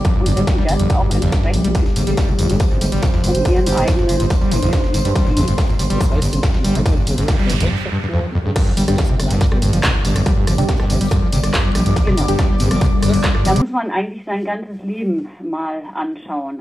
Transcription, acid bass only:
X:1
M:4/4
L:1/16
Q:1/4=141
K:Cm
V:1 name="Acid bass" clef=bass
F,, G,, G,, A,, G, G, z F,, G,, G,, G,, F,, G,,2 B,, G, | G,, z A,, G, G, G,, F,, G,, z A,, G, G, G,, F,, G,, z | A,, G, G, G,, F,, G,, z A,, G, G, G,, F,, G,, z A,, G, | G, G,, F,, G,, z A,, G, G, G,, F,, G,, z A,, G, G, G,, |
F,, G,, z A,, G, G, G,, F,, G,, z G,, G,, F,, z F,, G,, | G,, F,, G, G,, F, C, z G,, F,, G, G,, F, C, z G,, F,, | G, G,, F, C, z G,, F,, G, G,, F, C, z G,, F,, G, G,, | F, C, z G,, F,, G, G,, F, C, z G,, F,, G, G,, F, C, |]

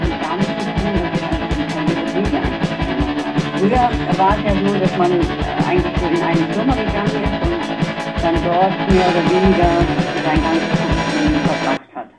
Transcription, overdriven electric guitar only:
X:1
M:4/4
L:1/8
Q:1/4=162
K:A
V:1 name="Overdriven electric guitar"
[A,,E,A,CE] [A,CE] [E,A,CE]2 [A,,E,A,CE] [A,CE] [E,A,CE] [A,CE] | [A,,E,A,CE] [A,CE] [E,A,CE]2 [A,,E,A,CE] [A,CE] [E,A,CE] [A,CE] | [D,A,DF] [A,DF] [D,A,DF]2 [D,A,DF] [A,DF] [D,A,DF] [A,DF] | [D,A,DF] [A,DF] [D,A,DF]2 [D,A,DF] [A,DF] [D,A,DF] [A,DF] |
[A,,E,A,CE] [A,CE] [E,A,CE]2 [A,,E,A,CE] [A,CE] [E,A,CE] [A,CE] | [A,,E,A,CE] [A,CE] [E,A,CE]2 [A,,E,A,CE] [A,CE] [E,A,CE] [A,CE] | [E,G,B,EG] [B,EG] [G,B,EG]2 [D,A,DF] [A,DF] [D,A,DF] [A,DF] | [E,G,B,E] [G,B,E] [E,G,B,E] [A,,E,A,CE] [A,,E,A,CE] [A,CE] [E,A,CE] [A,CE] |]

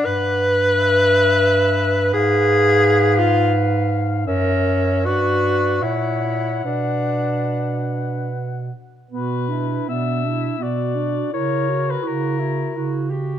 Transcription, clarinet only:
X:1
M:3/4
L:1/8
Q:1/4=83
K:Bm
V:1 name="Clarinet"
B6- | B6 | ^A2 B2 c2 | B4- B z |
B, D B, D B, D | E F E F E F |]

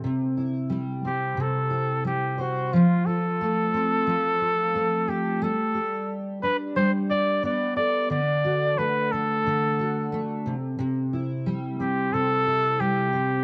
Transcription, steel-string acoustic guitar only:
X:1
M:4/4
L:1/8
Q:1/4=89
K:Clyd
V:1 name="Steel-string acoustic guitar"
C, E G, C C, E G, c | =F, =F A, C F, F A, A | G, G2 D G, G B, A | D, F A, D D, F A, C, |
C, E G, C C, E G, c |]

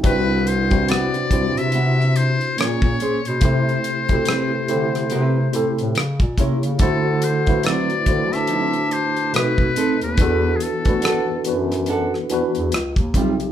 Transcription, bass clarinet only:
X:1
M:4/4
L:1/16
Q:"Swing 16ths" 1/4=71
K:Ador
V:1 name="Bass clarinet" clef=bass
C,,4- C,, z C,, C,4- C, _B,, B,, z =B,, | C,2 z B,, z D, D,2 C,2 A,, A,, ^C, ^A,, =C, ^C, | D,4- D, z D, D4- D B,, B,, z ^D,, | E,,2 z D,, z F,, F,,4 E,, E,, ^C,, ^D,, B,,,2 |]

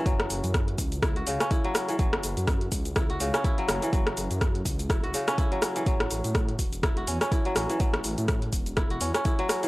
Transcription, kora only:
X:1
M:4/4
L:1/16
Q:"Swing 16ths" 1/4=124
K:F#m
V:1 name="Kora"
F, z6 z E F C, C E F, C E, | F, z6 z E F C, C E F, C E, | F, z6 z E F C, C E F, C E, | F, z6 z E F C C E F, C E, |
F, z6 z E F C C E F, C E, |]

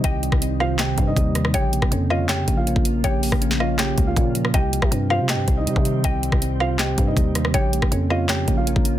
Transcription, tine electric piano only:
X:1
M:4/4
L:1/8
Q:1/4=160
K:Cphr
V:1 name="Tine electric piano" clef=bass
[C,E,G,] G, C c C, G, G, E, | D, B, D d D, B, B, F, | D, B, D d D, B, B, F, | C, G, C c C, G, G, E, |
C, G, C c C, G, G, E, | D, B, D d D, B, B, F, |]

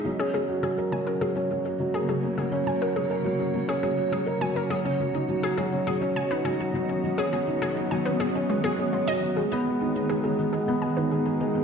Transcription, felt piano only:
X:1
M:4/4
L:1/16
Q:1/4=103
K:F#mix
V:1 name="Felt piano"
F, C F, F F, A F, C F, C F, F F, A F, C | F, C F, F F, A F, C F, C F, F F, A F, C | F, C F, D F, F F, C F, C F, D F, F F, C | F, C F, D F, F F, C F, C C F, C C F, F |
G, B, G, D G, G G, B, G, B, G, D G, G G, B, |]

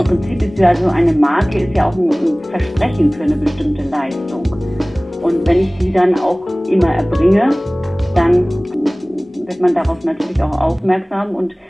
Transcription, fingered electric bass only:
X:1
M:4/4
L:1/16
Q:1/4=89
K:F#m
V:1 name="Fingered electric bass" clef=bass
F,,,2 z A,,,4 z B,,,2 A,,, z4 z | G,,,2 z F,,,4 z3 G,,,3 z3 | F,,,3 z4 z A,,,2 G,,, z2 E,,, F,,,2 | G,,,3 z8 z2 C,, ^B,,,2 |]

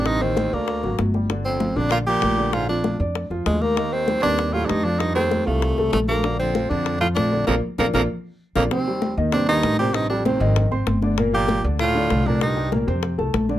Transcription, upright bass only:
X:1
M:4/4
L:1/8
Q:1/4=194
K:Bb
V:1 name="Upright bass" clef=bass
A,,,3 D,,2 _A,,, G,,,2- | G,,,3 B,,,3 B,,,2- | B,,,3 F,,2 F,, E,,2- | E,,3 E,,3 F,,2- |
F,,3 C,,2 C,, B,,,2- | B,,,3 F,,3 B,,,2 | B,,, z B,,, B,,, z3 B,,, | z3 E,,3 A,,,2- |
A,,,3 _A,,,2 A,,, G,,,2- | G,,,3 D,,3 C,,2- | C,,3 F,,2 C,, B,,,2 |]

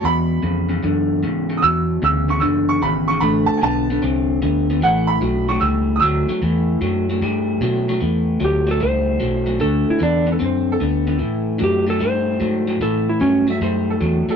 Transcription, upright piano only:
X:1
M:4/4
L:1/8
Q:"Swing" 1/4=150
K:D
V:1 name="Upright piano"
b4 z4 | [^d'e'] z e' c' e' c' b c' | b a [^ga]2 z4 | f b2 c' e'2 [^d'e']2- |
[^d'e']4 z4 | z8 | z3 A =c A3- | A z6 z |
z3 e =c A2 A |]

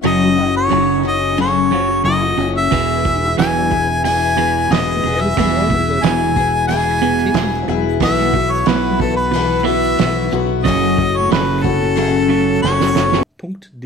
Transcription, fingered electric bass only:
X:1
M:4/4
L:1/8
Q:1/4=91
K:E
V:1 name="Fingered electric bass" clef=bass
F,,,2 F,,,4 F,,, F,,, | E,,,2 E,,,4 E,,, E,,, | E,,,2 E,,,4 E,,, E,,, | B,,,2 B,,,4 B,,, B,,, |
F,,,2 F,,,4 F,,, F,,, |]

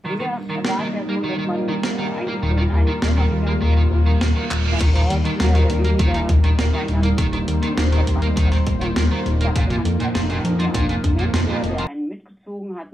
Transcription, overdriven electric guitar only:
X:1
M:4/4
L:1/16
Q:1/4=101
K:Eb
V:1 name="Overdriven electric guitar" clef=bass
E, E, z E, B, E, z B, E, E, z E, B, E, z B, | E, E, z E, B, E, z B, E, E, z E, B, E, z B, | E, E, z E, B, E, z B, E, E, z E, B, E, z B, | E, E, z E, B, E, z B, E, E, z E, B, E, z B, |
B,, B,, z B,, F, B,, z F, B,, B,, z B,, F, B,, z F, |]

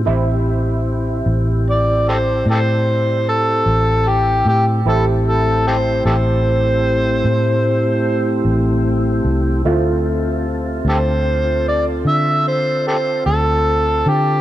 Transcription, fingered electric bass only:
X:1
M:12/8
L:1/8
Q:3/8=50
K:Am
V:1 name="Fingered electric bass" clef=bass
A,,,3 A,,,3 A,,3 A,,,2 A,, | A,,,3 A,,,3 A,,3 A,,,2 C,, | D,,3 D,,3 D,3 D,,2 D, |]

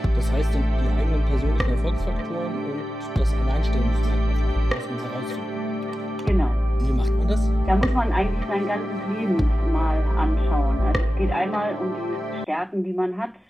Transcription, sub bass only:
X:1
M:4/4
L:1/16
Q:"Swing 16ths" 1/4=77
K:C
V:1 name="Sub bass" clef=bass
A,,,6- A,,, A,,,3 E,,, z4 z | A,,,6- A,,, A,,, z8 | A,,,6- A,,, A,,,3 E,,, z4 z | A,,,6- A,,, A,,,3 z6 |]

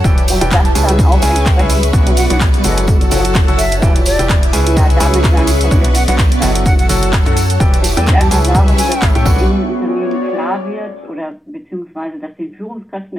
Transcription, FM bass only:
X:1
M:4/4
L:1/16
Q:"Swing 16ths" 1/4=127
K:Bm
V:1 name="FM bass" clef=bass
E,,,3 E,,,3 C,,4 C,,3 C,,3 | B,,,3 B,,,3 F,,,4 F,,,3 F,,,3 | E,,,3 E,,,3 C,,4 C,,3 C,,3 | B,,,3 B,,,3 F,,,4 F,,,3 F,,3 |
E,,,3 E,,3 C,,4 z2 A,,, A,, B,,,2 | z16 |]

